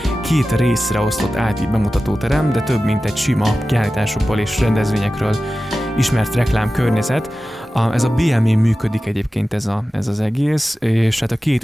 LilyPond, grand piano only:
\new Staff \with { instrumentName = "Grand piano" } { \time 6/8 \key d \minor \tempo 4. = 53 <bes, g bes d' f' ges' g'>4. <g bes d' f' g'>4. | <d g c' d' f' e''>4. <d a c' d' a' fis''>4. | <g, bes d' f' g' a'>4. <bes d' f' g' c''>4. | <c f c' f' a' b' c''>4. <c c' d' ees' e' a' bes'>4. | }